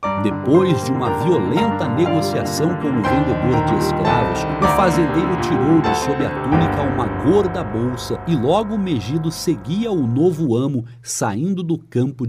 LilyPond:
<<
  \new Staff \with { instrumentName = "Grand piano" } { \time 3/4 \key g \minor \tempo 4 = 103 <d'' bes'' d'''>4 <c'' c'''>4 <bes' g'' bes''>4 | <bes' f'' bes''>4 <f' d'' f''>4. r8 | <c'' g'' c'''>4 <bes' g'' bes''>4 <a' ees'' a''>4 | <d'' bes'' d'''>2 <a' fis'' a''>4 |
<g,, d, g bes d' g' g''>2.~ | <g,, d, g bes d' g' g''>2. | }
  \new Staff \with { instrumentName = "Grand piano" } { \clef bass \time 3/4 \key g \minor g,16 d'16 d16 c16 d16 g16 bes16 d16 d'16 d16 bes16 d16 | g,16 d'16 d16 c16 d16 g16 bes16 d16 d'16 d16 bes16 d16 | ees,16 d'16 ees16 d16 ees16 bes,16 g16 ees16 c,16 c'16 ees16 d16 | d,16 bes16 d16 c16 d16 bes,16 g16 d16 d,16 c'16 d16 c16 |
r2. | r2. | }
>>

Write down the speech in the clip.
Depois de uma violenta negociação com o vendedor de escravos, o fazendeiro tirou de sob a túnica uma gorda bolsa e logo Megido seguia o novo amo saindo do campo